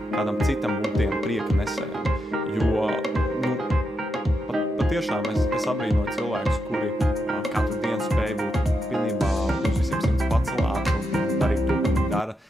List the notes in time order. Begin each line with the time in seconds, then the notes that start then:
Already playing: G#3 D#4 F4 G#4 C5
0.11 G#3 D#4 F4 G#4 C5
0.39 G#3 D#4 G4 G#4 A#4, kick
0.48 C5
0.68 G4 A#4
0.84 cross-stick
0.94 G#3 D#4 G4 A4, kick
1.03 A#4
1.12 G#4 C5
1.23 cross-stick
1.39 F4 G#4
1.50 kick
1.67 G4 A#4
1.78 cross-stick
1.94 F4 G#4
2.05 G#4 C5, kick, cross-stick
2.31 G#3 D#4 G4 A#4
2.59 G#3 D#4 G4 G#4 B4, kick
2.68 C5
2.89 G4 A#4
3.05 cross-stick
3.14 G#3 D#4 G4 G#4 B4 C5, kick
3.23 C5
3.43 G4 A#4, cross-stick
3.60 F4 G#4
3.70 G#4 C5, kick
3.99 G4 A#4
4.14 F4 G#4, cross-stick
4.25 kick
4.52 G#3 D#4 G4 D#5
4.79 G#3 D#4 F4 G#4 C5, kick
5.09 G4 A#4
5.25 cross-stick
5.34 G#3 D#4 F4 C5, kick
5.52 G#4 C5
5.64 cross-stick
5.80 F4 G#4
5.91 kick
6.07 G4 A#4
6.18 cross-stick
6.35 F4 G#4
6.45 G#4 C5, kick, cross-stick
6.72 G#3 D#4 F4 G4 A#4 C5
6.99 G#3 D#4 F4 G#4 C5, kick, shaker
7.16 shaker
7.29 G4 A#4
7.45 cross-stick, shaker
7.54 G3 D#4 F4 G#4 C5, kick, shaker
7.61 G#3
7.71 shaker
7.84 G4 A#4, cross-stick
7.99 F4 G#4, shaker
8.10 G#4 C5, kick, shaker
8.27 shaker
8.38 G4 A#4 F5, shaker
8.54 F4 G#4, kick, cross-stick, shaker
8.66 D#5, kick, shaker
8.82 shaker
8.92 G#3 D#4 F4 G#4 C5
9.09 shaker
9.20 C2 E3 G3 C4 E4 G4 A#4, kick, crash, shaker
9.29 C5
9.36 shaker
9.49 G4 A#4, high conga
9.64 A#1, cross-stick, shaker
9.75 kick, shaker
9.92 G#4 C5, high conga, shaker
10.03 C2, cross-stick, low conga
10.20 E4 G4, shaker
10.30 kick, low conga, shaker
10.47 G4 A#4, shaker
10.58 A#1, cross-stick
10.74 E4 G4, shaker
10.86 G4 C5, kick, cross-stick, clap, high conga, shaker
11.02 shaker
11.12 G3 C4 E4 G4 A#4 C5, high conga, shaker
11.29 shaker
11.40 C2 G3 C4 E4 G4 C5, kick, shaker
11.56 shaker
11.69 G4 A#4, high conga
11.84 C2, cross-stick, shaker
11.96 G4 C5, kick, shaker
12.12 high conga, shaker